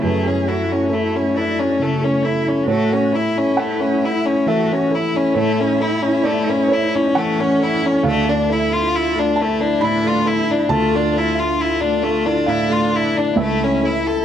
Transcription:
0.00 2.64 F#2 medium
0.00 2.63 A3 medium
0.00 0.28 A3 medium
0.00 0.16 E4 soft
0.00 2.63 E4 medium
0.00 2.63 F#4 medium
0.00 0.49 G#4 medium
0.00 0.87 B4 medium
0.27 0.62 A3 soft
0.27 0.50 C#4 soft
0.47 0.74 E4 soft
0.47 0.90 F#4 medium
0.47 0.84 A4 soft
0.72 0.95 C#4 medium
0.72 1.41 E4 soft
0.89 1.17 A3 medium
0.89 1.37 E4 medium
0.89 1.36 A4 medium
1.15 1.49 A3 soft
1.15 1.39 C#4 soft
1.36 1.79 D4 medium
1.36 1.61 E4 medium
1.36 1.71 A4 soft
1.59 1.84 C#4 medium
1.59 1.94 E4 soft
1.78 2.14 C#3 soft
1.78 2.24 C#4 medium
1.82 2.06 A3 medium
2.02 2.37 A3 soft
2.02 2.27 C#4 medium
2.23 2.66 E4 medium
2.23 2.50 E4 medium
2.23 2.59 A4 medium
2.46 2.69 C#4 medium
2.46 2.68 E4 soft
2.66 5.31 A2 medium
2.66 8.00 A3 medium
2.66 2.95 A3 medium
2.66 8.01 E4 medium
2.66 3.14 F#4 medium
2.66 8.01 A4 medium
2.66 3.54 C#5 medium
2.91 3.27 A3 soft
2.91 3.17 C#4 medium
3.13 4.48 E4 medium
3.13 3.39 E4 medium
3.13 3.49 A4 medium
3.35 3.61 C#4 medium
3.35 4.07 E4 soft
3.57 3.82 A3 medium
3.57 4.43 F#5 medium
3.79 4.16 A3 medium
3.79 4.07 C#4 medium
4.02 4.27 E4 medium
4.02 4.38 A4 medium
4.24 4.50 C#4 medium
4.24 4.60 E4 medium
4.46 4.82 E3 soft
4.46 4.74 A3 medium
4.46 4.93 F#4 medium
4.46 5.32 E5 medium
4.67 5.04 A3 medium
4.73 4.96 C#4 medium
4.91 7.15 E4 medium
4.91 5.18 E4 medium
4.91 5.26 A4 medium
5.14 5.37 C#4 medium
5.14 5.49 E4 medium
5.34 8.00 A2 medium
5.34 5.62 A3 medium
5.34 6.20 C#5 medium
5.59 5.94 A3 medium
5.59 5.83 C#4 medium
5.80 6.04 E4 medium
5.80 6.15 A4 medium
6.02 6.27 C#4 medium
6.02 6.75 E4 medium
6.23 6.51 A3 medium
6.23 6.66 D5 loud
6.47 6.84 A3 medium
6.47 6.75 C#4 medium
6.69 7.07 A4 medium
6.69 7.12 C#5 medium
6.73 6.97 E4 medium
6.95 7.20 C#4 medium
6.95 7.30 E4 medium
7.15 7.52 E3 medium
7.15 7.42 A3 medium
7.15 8.06 C#4 medium
7.15 8.01 F#5 loud
7.38 7.74 A3 medium
7.38 7.65 C#4 medium
7.59 7.95 A4 medium
7.63 7.88 E4 medium
7.82 8.07 C#4 medium
7.82 8.05 E4 medium
8.03 10.65 D2 medium
8.03 13.33 A3 medium
8.03 8.30 A3 medium
8.03 13.33 D4 medium
8.03 8.51 D4 medium
8.03 13.33 A4 medium
8.03 9.33 F5 medium
8.26 8.62 A3 medium
8.26 8.54 D4 medium
8.49 8.94 E4 medium
8.49 8.74 E4 medium
8.49 8.85 A4 medium
8.71 9.42 F4 medium
8.71 8.97 F4 medium
8.95 9.20 E4 medium
8.95 9.40 F4 medium
9.15 9.51 A3 medium
9.15 9.43 D4 medium
9.36 9.84 E4 medium
9.36 9.73 A4 medium
9.36 9.78 A5 loud
9.42 9.62 A3 medium
9.59 9.86 D4 medium
9.59 9.95 E4 medium
9.81 10.17 A2 medium
9.81 10.28 D4 medium
9.81 10.09 E4 medium
9.81 10.66 B5 loud
10.04 10.39 A3 medium
10.04 10.29 F4 medium
10.25 10.70 E4 medium
10.25 10.53 E4 medium
10.25 10.61 A4 medium
10.48 10.72 D4 medium
10.48 10.84 E4 medium
10.69 13.32 D2 medium
10.69 11.57 F4 loud
10.69 12.43 A5 loud
10.73 10.97 A3 medium
10.92 11.27 A3 medium
10.96 11.19 D4 medium
11.13 11.49 A4 medium
11.18 11.41 E4 medium
11.35 11.63 F4 medium
11.35 12.07 E5 medium
11.59 11.82 E4 medium
11.59 12.48 F4 medium
11.81 12.16 A3 medium
11.81 12.04 D4 medium
12.03 12.27 A3 medium
12.03 12.38 A4 medium
12.25 12.51 D4 medium
12.25 12.61 E4 medium
12.46 12.83 A2 medium
12.46 13.35 D4 medium
12.46 12.74 E4 medium
12.46 12.88 F5 medium
12.69 13.05 A3 medium
12.69 12.98 F4 medium
12.93 13.19 E4 medium
12.93 13.28 A4 medium
13.16 13.38 D4 medium
13.16 13.38 E4 medium
13.35 14.24 C#2 medium
13.35 14.24 A3 medium
13.35 14.24 E4 medium
13.35 14.24 A4 medium
13.35 14.23 E5 loud
13.42 13.65 A3 medium
13.60 13.96 A3 medium
13.60 13.87 C#4 medium
13.82 14.08 E4 medium
13.82 14.18 A4 medium
14.04 14.24 E4 medium
14.04 14.24 A4 medium

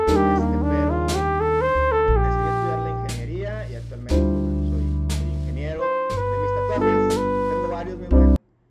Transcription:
0.00 0.10 F4 soft
0.00 0.17 A4 medium
0.07 1.70 D#2 medium
0.07 4.08 G3 medium
0.07 4.10 A#3 medium
0.07 4.09 D4 medium
0.07 4.10 D#4 medium
0.07 4.10 A#4 medium
0.07 brush sweep soft
0.07 snare soft
0.16 0.40 G4 medium
0.39 0.64 A#3 medium
0.62 0.91 D4 medium
0.90 1.16 F4 medium
1.08 brush sweep soft
1.08 snare soft
1.08 hi-hat pedal medium
1.15 1.42 G4 medium
1.40 1.63 A4 medium
1.61 1.94 C5 loud
1.75 2.07 D2 medium
1.92 2.18 A4 medium
2.08 4.05 A#1 medium
2.08 brush sweep soft
2.16 3.13 G4 medium
3.09 brush sweep soft
3.09 snare soft
3.09 hi-hat pedal medium
4.09 5.72 D2 medium
4.09 6.10 G3 medium
4.09 6.11 D4 medium
4.09 6.11 E4 medium
4.09 6.11 F4 medium
4.09 6.11 C5 medium
4.09 brush sweep soft
4.09 snare soft
5.09 brush sweep soft
5.09 snare medium
5.09 hi-hat pedal medium
5.76 muted upright bass stroke soft
5.81 6.19 C5 medium
6.10 8.07 G1 medium
6.10 brush sweep soft
6.10 snare soft
6.17 6.80 B4 medium
6.76 8.10 G3 medium
6.76 8.11 B3 soft
6.76 8.10 D4 soft
6.76 8.11 F4 medium
6.76 8.11 B4 medium
6.80 7.18 A4 medium
7.10 brush sweep soft
7.10 snare soft
7.10 hi-hat pedal soft
7.17 7.80 B4 medium
8.11 8.36 C2 medium
8.11 8.36 G3 medium
8.11 8.36 C4 medium
8.11 8.36 D4 medium
8.11 8.36 E4 medium
8.11 8.36 D5 medium
8.11 brush sweep soft

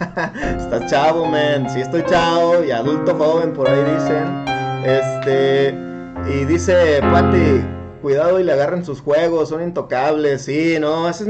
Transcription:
0.42 1.08 F3 soft
0.42 2.01 C4 soft
0.42 0.67 F5 medium
0.81 1.06 G5 medium
1.24 1.90 C3 medium
1.24 1.65 G#5 medium
1.65 1.98 F5 medium
1.99 2.05 C#5 medium
2.05 2.70 E3 medium
2.05 2.81 C4 soft
2.05 3.66 C5 medium
2.84 3.49 D#3 medium
2.84 3.61 C4 medium
3.65 4.31 C#3 medium
3.65 4.44 C#4 soft
3.65 3.86 C#5 medium
3.86 4.06 D#5 medium
4.06 4.47 F5 medium
4.47 5.14 C3 medium
4.47 5.27 C4 medium
4.47 4.84 G5 loud
4.88 5.26 E5 medium
5.31 5.99 F3 medium
5.31 6.97 C4 soft
5.31 6.07 F5 medium
6.16 6.84 F2 medium
7.02 7.49 F2 medium
7.02 7.49 C3 medium
7.02 7.49 G#3 medium
7.02 7.50 C4 medium
7.02 7.50 F4 medium
7.02 7.50 G#4 medium

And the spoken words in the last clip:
Estás chavo, men. Sí, estoy chavo y adulto joven, por ahí dicen. Este, y dice Patti, cuidado y le agarren sus juegos, son intocables, sí, no, ese es